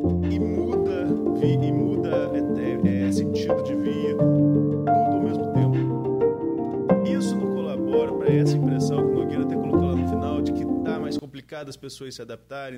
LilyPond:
\new Staff \with { instrumentName = "Felt piano" } { \time 4/4 \key f \major \tempo 4 = 87 << { r4 g'4 a'4 c''4 | r4 c''4 d''4 f''4 | r4 bes'4 c''4. bes'8 | a'4 g'4 f'4 r4 | } \\ { f,16 d'16 a16 f'8 d'16 a16 f'16 c16 d'16 a16 f'8 d'16 a16 f'16 | g,16 d'16 a16 a'8 d'16 a16 a'16 d16 d'16 a16 a'8 d'16 a16 a'16 | c16 e'16 bes16 g'8 e'16 bes16 g'16 g16 e'16 bes16 g'8 e'16 bes16 g'16 | d16 f'16 c'16 a8 f'16 c'16 a16 f,16 c'16 a16 d'8 c'16 a16 d'16 | } >> }